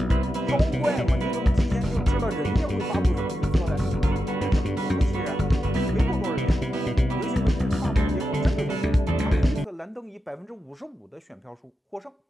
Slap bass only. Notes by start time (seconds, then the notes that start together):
0.00 B1
0.10 C2
0.49 C3
0.60 muted slap bass stroke
0.73 C3
0.98 B2
1.08 C3
1.46 C2
1.71 C2
1.83 F1
1.96 F#1
2.07 G1
2.45 G2
2.56 muted slap bass stroke
2.70 G2
2.94 F#2
3.05 G2
3.43 G1
3.67 G1
3.79 F1
3.92 F#1
4.03 G1
4.41 G2
4.65 G2
4.90 F#2
5.01 G2
5.39 G1
5.64 G1
5.76 C2
5.88 B1
6.00 C2
6.37 C3
6.49 muted slap bass stroke
6.62 C3
6.86 B2
6.98 C3
7.36 C2
7.60 C2
7.72 C2
7.84 C#2
7.96 D2
8.33 D3
8.45 muted slap bass stroke
8.58 D3
8.83 D2
9.08 E2
9.20 D2
9.32 D2
9.57 D3